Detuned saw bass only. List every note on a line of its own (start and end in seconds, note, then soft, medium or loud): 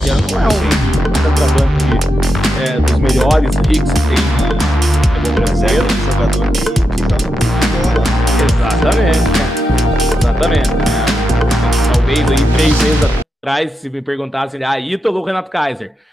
0.50 0.92 D2 loud
1.15 1.78 D2 loud
1.80 1.90 D2 medium
2.35 2.54 G1 loud
3.96 4.37 D2 loud
4.60 5.24 D2 medium
5.25 5.35 D2 loud
5.80 6.21 G1 loud
7.41 7.82 A#1 loud
8.06 8.69 A#1 loud
8.70 8.80 A#1 medium
9.25 9.45 D#1 loud
10.86 11.28 A#1 medium
11.51 12.14 A#1 loud
12.16 12.26 A#1 medium
12.71 13.00 A#1 loud